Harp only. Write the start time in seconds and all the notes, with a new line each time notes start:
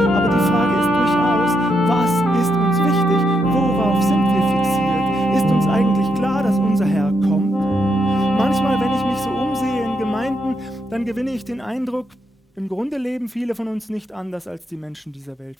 Already playing: C2 C4 D4 G4
0.04 G3
0.27 A#1
0.48 A#3
0.71 D4
0.94 A#3
1.19 C4
1.43 A#3
1.69 F3
1.96 A#3
2.23 C4
2.51 A#3
2.79 D4
3.08 A#3
3.42 C2
3.73 G3
4.08 D4
4.40 G3
4.75 C4
5.08 G3
5.44 D#3
5.78 G3
6.13 C4
6.48 G3
6.85 D4
7.23 G3
7.59 C2
7.70 G2
7.83 G3
7.94 C4
8.06 D4
8.18 G4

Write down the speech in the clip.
Aber die Frage ist durchaus, was ist uns wichtig? Worauf sind wir fixiert? Ist uns eigentlich klar, dass unser Herr kommt? Manchmal, wenn ich mich so umsehe in Gemeinden, dann gewinne ich den Eindruck, im Grunde leben viele von uns nicht anders als die Menschen dieser Welt.